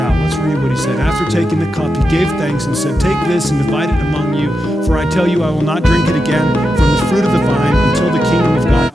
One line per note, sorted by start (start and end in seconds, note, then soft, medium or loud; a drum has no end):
0.00 0.11 G#4 medium
0.07 0.33 D#2 medium
0.07 0.34 G4 loud
0.07 davul low medium
0.30 0.55 G3 medium
0.30 0.54 D#4 medium
0.30 0.48 G#4 medium
0.30 davul high medium
0.45 0.58 A#4 medium
0.45 davul high soft
0.55 0.82 C2 medium
0.55 0.63 B4 medium
0.55 davul high soft
0.62 0.71 A#4 medium
0.70 0.86 B4 medium
0.78 1.03 G3 medium
0.78 1.02 D#4 medium
0.78 davul high medium
0.84 0.97 C#5 medium
0.91 davul high soft
0.95 1.05 A#4 medium
1.02 1.17 C#2 medium
1.02 davul low medium
1.06 1.27 G#4 loud
1.15 davul high soft
1.26 1.49 G#2 medium
1.26 1.52 G#3 soft
1.26 1.50 E4 medium
1.26 davul high medium
1.32 1.45 G4 medium
1.40 davul high soft
1.44 1.53 G#4 medium
1.51 1.73 G2 medium
1.51 davul high medium
1.56 1.84 G4 medium
1.75 1.97 E2 medium
1.75 2.00 G#3 medium
1.75 1.99 E4 soft
1.75 davul high medium
1.82 2.06 G#4 medium
1.99 2.25 D#2 medium
1.99 davul low medium
2.04 2.30 G4 loud
2.23 2.48 G3 medium
2.23 2.47 D#4 soft
2.23 davul high medium
2.29 2.44 G#4 medium
2.38 davul high soft
2.43 2.51 A#4 medium
2.47 2.74 A#1 medium
2.47 2.78 B4 medium
2.47 davul high medium
2.68 2.96 G3 medium
2.68 2.94 D#4 medium
2.73 2.91 C#5 medium
2.73 davul high medium
2.85 3.02 A#4 medium
2.85 davul high soft
2.95 3.22 C#2 medium
2.95 davul low medium
3.01 3.26 G#4 loud
3.18 3.43 G#3 medium
3.18 3.43 E4 medium
3.18 davul high medium
3.24 3.40 G4 medium
3.35 3.47 G#4 medium
3.35 davul high soft
3.43 3.70 C#2 medium
3.43 davul high medium
3.49 3.74 G4 medium
3.64 3.90 E4 medium
3.68 3.92 G#3 medium
3.68 davul high medium
3.73 3.95 G#4 medium
3.81 davul high soft
3.91 4.18 D#2 medium
3.91 4.20 G4 loud
3.91 davul low medium
4.15 4.40 G3 medium
4.15 4.39 D#4 medium
4.15 davul high medium
4.19 4.33 G#4 medium
4.32 4.47 A#4 medium
4.39 4.65 A#1 medium
4.39 davul high medium
4.46 4.67 B4 medium
4.62 4.88 G3 medium
4.62 4.87 D#4 medium
4.62 davul high medium
4.76 4.82 B4 medium
4.76 davul high soft
4.86 5.13 D#2 medium
4.86 5.33 A#4 loud
4.86 davul low medium
5.00 davul high soft
5.10 5.35 G3 medium
5.10 5.34 D#4 soft
5.10 davul high medium
5.26 davul high soft
5.35 5.61 A#1 medium
5.35 davul high medium
5.49 davul high soft
5.59 5.82 G3 medium
5.59 5.80 D#4 medium
5.59 davul high medium
5.81 6.10 G#1 loud
5.81 6.74 G#3 medium
5.81 6.74 B3 medium
5.81 6.08 B4 loud
5.81 davul low medium
6.06 6.19 C#5 loud
6.06 davul high medium
6.20 6.31 B4 medium
6.30 6.79 B1 medium
6.30 6.54 A#4 loud
6.30 davul high medium
6.55 6.65 G#4 medium
6.55 davul high medium
6.64 6.77 B4 loud
6.64 davul high soft
6.76 7.04 E1 medium
6.76 7.72 G#3 medium
6.76 7.71 B3 medium
6.76 7.01 A#4 loud
6.76 davul low medium
6.99 7.12 G#4 loud
6.99 davul high medium
7.10 7.24 G4 medium
7.23 7.74 B1 medium
7.23 7.43 G#4 loud
7.23 davul high medium
7.42 7.57 A#4 loud
7.50 davul high medium
7.56 7.73 G#4 loud
7.62 davul high soft
7.72 7.99 G#1 medium
7.72 8.67 G#3 medium
7.72 8.66 B3 medium
7.72 7.95 B4 loud
7.72 davul low medium
7.94 8.10 C#5 loud
7.94 davul high medium
8.09 8.20 B4 medium
8.19 8.71 B1 medium
8.19 8.42 A#4 loud
8.19 davul high medium
8.40 8.58 G#4 loud
8.45 davul high medium
8.56 8.68 B4 medium
8.56 davul high soft
8.65 8.91 G#3 medium
8.65 8.91 B3 medium
8.65 8.91 E4 medium
8.65 8.91 A#4 loud
8.65 davul low medium
8.69 8.91 E1 loud
8.82 davul high soft